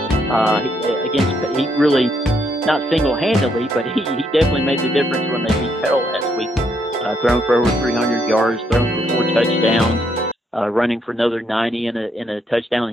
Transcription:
0.09 double bass D2, clean electric guitar D3 F#3 C4 E4, tonewheel organ E3 F#3 C4, upright piano F#4 A4 C5 E5, kick, closed hi-hat
0.45 upright piano F#4 A4 C5 E5, tonewheel organ A4, closed hi-hat
0.82 upright piano F#4 A4 C5 E5, closed hi-hat
1.17 double bass F#2, clean electric guitar D3 F#3 C4 E4, tonewheel organ F4, upright piano F#4 A4 C5 E5, snare, closed hi-hat
1.54 tonewheel organ D4, upright piano F#4 A4 C5 E5, closed hi-hat
1.88 tonewheel organ C#4, upright piano F#4 A4 C5 E5, closed hi-hat
1.93 tonewheel organ D4
2.26 double bass A2, upright piano F#4 A4 C5 F#5, kick, closed hi-hat
2.61 upright piano F#4 A4 C5 E5, closed hi-hat
2.98 upright piano F#4 A4 C5 D5, kick, closed hi-hat
3.33 double bass G2, clean electric guitar D3 F#3 C4 E4, upright piano F#4 A4 C5 E5, snare, closed hi-hat
3.69 upright piano F#4 A4 C5 E5, closed hi-hat
4.04 upright piano F#4 A4 C5 E5, closed hi-hat
4.40 double bass F#2, tonewheel organ E3 F#3 C4, upright piano F#4 A4 C5 D5, kick, closed hi-hat
4.77 upright piano F#4 A4 C5 F#5, closed hi-hat
5.12 upright piano F#4 A4 C5 E5, closed hi-hat
5.49 double bass D2, clean electric guitar D3 F#3 C4 E4, upright piano F#4 A4 C5 E5, tonewheel organ A4, snare, closed hi-hat
5.85 upright piano F#4 A4 C5 E5, tonewheel organ C5, closed hi-hat
6.21 upright piano F#4 A4 C5 F#5, closed hi-hat
6.25 tonewheel organ F4
6.57 double bass C2, upright piano F#4 A4 C5 E5, tonewheel organ A4, kick, closed hi-hat
6.92 upright piano F#4 A4 C5 E5, tonewheel organ G#4 A4, closed hi-hat
7.28 upright piano F#4 A4 C5 E5, kick, closed hi-hat
7.63 double bass B1, clean electric guitar D3 F#3 C4 E4, tonewheel organ D4, upright piano F#4 A4 C5 E5, snare, closed hi-hat
7.69 tonewheel organ F#4
8.00 upright piano F#4 A4 C5 E5, closed hi-hat
8.36 upright piano F#4 A4 C5 F#5, closed hi-hat
8.71 double bass A1, tonewheel organ E3 F#3, upright piano F#4 A4 C5 D5, kick, closed hi-hat
8.75 tonewheel organ C4
9.08 upright piano F#4 A4 C5 D5, tonewheel organ A#4, closed hi-hat
9.14 tonewheel organ B4
9.44 upright piano F#4 A4 C5 D5, closed hi-hat
9.79 double bass E1, clean electric guitar D3 F#3 C4 E4, upright piano F#4 A4 C5 E5, snare, closed hi-hat
10.16 upright piano F#4 A4 C5 F#5, closed hi-hat

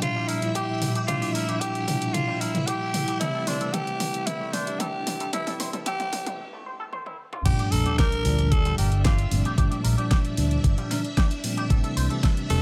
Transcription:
Already playing: tine electric piano A#2 F3 G3 D4, string machine E4 E5
0.02 tenor saxophone F4, kick, closed hi-hat, mid tom
0.16 clean electric guitar G3
0.28 tenor saxophone E4, clean electric guitar A#4, open hi-hat
0.41 tine electric piano A#2 F3 G3 E4, closed hi-hat
0.55 tenor saxophone G4, clean electric guitar G4, kick, closed hi-hat
0.82 open hi-hat, mid tom
0.95 clean electric guitar G4, closed hi-hat
1.07 tine electric piano A#2 F3 G3 A3 D4, tenor saxophone F4, clean electric guitar G4, kick, closed hi-hat, mid tom
1.22 clean electric guitar G4, open hi-hat
1.34 tenor saxophone E4, clean electric guitar A#4, open hi-hat
1.48 tine electric piano A#2 F3 G3 D4, clean electric guitar G4, closed hi-hat
1.60 tenor saxophone G4, clean electric guitar G4, kick, closed hi-hat
1.75 closed hi-hat
1.87 tine electric piano A#2 F3 G3 D4, kick, open hi-hat, mid tom
2.02 closed hi-hat
2.13 tenor saxophone F4, kick, closed hi-hat, mid tom
2.28 clean electric guitar G3
2.40 tenor saxophone E4, clean electric guitar A#4, open hi-hat
2.54 tine electric piano A#2 F3 G3 E4, closed hi-hat, mid tom
2.67 tenor saxophone G4, clean electric guitar G4, kick, closed hi-hat
2.94 open hi-hat, mid tom
3.08 clean electric guitar G4, closed hi-hat
3.20 tine electric piano C3 E3 G3 A3 C4, tenor saxophone E4, clean electric guitar A4, kick, closed hi-hat, mid tom
3.34 clean electric guitar A4
3.47 tenor saxophone D4, clean electric guitar C5, open hi-hat, mid tom
3.60 tine electric piano C3 E3 G3 A3 C4, clean electric guitar A4, closed hi-hat
3.73 tenor saxophone G4, clean electric guitar A4, kick, closed hi-hat, mid tom
3.87 closed hi-hat
3.99 tine electric piano C3 E3 G3 A3 C4, kick, open hi-hat, mid tom
4.14 closed hi-hat
4.27 tenor saxophone E4, kick, closed hi-hat, mid tom
4.40 clean electric guitar A3
4.53 tenor saxophone D4, clean electric guitar C5, open hi-hat, mid tom
4.66 tine electric piano C3 E3 G3 A3 D4, closed hi-hat
4.80 tenor saxophone G4, clean electric guitar A4, kick, closed hi-hat, mid tom
5.07 open hi-hat, mid tom
5.20 clean electric guitar A4, closed hi-hat
5.32 tine electric piano C3 E3 G3 A3 C4, tenor saxophone E4, clean electric guitar A4, kick, closed hi-hat, mid tom
5.47 clean electric guitar A4, open hi-hat, mid tom
5.60 clean electric guitar C5, open hi-hat, mid tom
5.73 tine electric piano C3 E3 G3 A3 C4, clean electric guitar A4, closed hi-hat, mid tom
5.86 tenor saxophone G4, clean electric guitar A4, kick, closed hi-hat, mid tom
6.00 closed hi-hat, mid tom
6.12 tine electric piano C3 E3 G3 A3 C4, kick, open hi-hat, mid tom
6.26 closed hi-hat, mid tom
6.53 clean electric guitar A3
6.66 clean electric guitar C5
6.80 clean electric guitar A4
6.93 clean electric guitar C5, high tom
7.06 clean electric guitar E4, high tom
7.33 clean electric guitar F4, mid tom
7.45 fingered electric bass G1, tine electric piano A#2 F3 G3 A3 D4, string machine D4 E5, tenor saxophone G4, clean electric guitar G4, kick, closed hi-hat, crash, sub drop
7.59 clean electric guitar G4, closed hi-hat
7.71 fingered electric bass A#1, tenor saxophone A4, clean electric guitar A#4, open hi-hat
7.86 tine electric piano A#2 F3 G3 D4, clean electric guitar G4, closed hi-hat
7.98 clean electric guitar G4, tenor saxophone A#4, kick, snare, closed hi-hat
8.12 closed hi-hat
8.24 fingered electric bass D2, tine electric piano A#2 F3 G3 D4, open hi-hat
8.39 closed hi-hat
8.51 tenor saxophone A4, kick, closed hi-hat
8.65 clean electric guitar G3, closed hi-hat
8.78 fingered electric bass G1, tenor saxophone G4, clean electric guitar A#4, open hi-hat
8.92 closed hi-hat
9.04 tenor saxophone F4, clean electric guitar G4, kick, snare, closed hi-hat
9.18 closed hi-hat
9.31 fingered electric bass G1, tine electric piano A#2 F3 G3 A3 C4, open hi-hat
9.45 clean electric guitar G4, closed hi-hat
9.57 fingered electric bass G1, tine electric piano A#2 F3 G3 A3 D4, clean electric guitar G4, kick, closed hi-hat
9.71 clean electric guitar G4, closed hi-hat
9.84 fingered electric bass A#1, clean electric guitar A#4, open hi-hat
9.98 tine electric piano A#2 F3 G3 D4, clean electric guitar G4, closed hi-hat
10.11 clean electric guitar G4, kick, snare, closed hi-hat
10.25 closed hi-hat
10.37 fingered electric bass D2, tine electric piano A#2 F3 G3 D4, open hi-hat
10.51 closed hi-hat
10.64 fingered electric bass G1, kick, closed hi-hat
10.78 clean electric guitar G3, closed hi-hat
10.91 clean electric guitar A#4, snare, open hi-hat
11.05 closed hi-hat
11.17 clean electric guitar G4, kick, snare, closed hi-hat
11.31 closed hi-hat
11.44 tine electric piano A#2 F3 G3 A3 C4, open hi-hat
11.57 clean electric guitar G4, closed hi-hat
11.70 fingered electric bass A1, tine electric piano C3 E3 G3 A3 C4, clean electric guitar A4, kick, closed hi-hat
11.84 clean electric guitar A4, closed hi-hat
11.97 fingered electric bass C2, clean electric guitar C5, open hi-hat
12.10 tine electric piano C3 E3 G3 A3 C4, clean electric guitar A4, closed hi-hat
12.23 clean electric guitar A4, kick, snare, closed hi-hat
12.37 closed hi-hat
12.49 fingered electric bass E1, tine electric piano C3 E3 G3 A3 C4, tenor saxophone A4, open hi-hat

